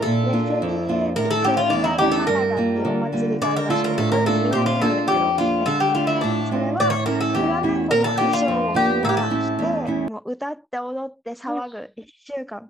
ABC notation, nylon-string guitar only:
X:1
M:2/4
L:1/8
Q:1/4=107
K:none
V:1 name="Nylon-string guitar"
_B,, [_B,DF] F,, [B,DF] | A,, [A,^CE] E,, [A,CE] | G,, [G,_B,F] D, [G,B,F] | D, [A,DF] A,, [A,DF] |
_B,, [_B,DF] F,, [B,DF] | D, [A,DF] A,, [A,DF] | A,, [A,^CE] E,, [A,CE] | _B,, [_B,DF] F,, [B,DF] |
A,, [A,^CE] E,, [A,CE] |]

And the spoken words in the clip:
でフェリエでフェリア・デ・マラガっていうお祭りがあるらしくてこれも南なんだけど、スペインの。それはフラメンコの衣装をみんな着てもう歌って踊って騒ぐ1週間。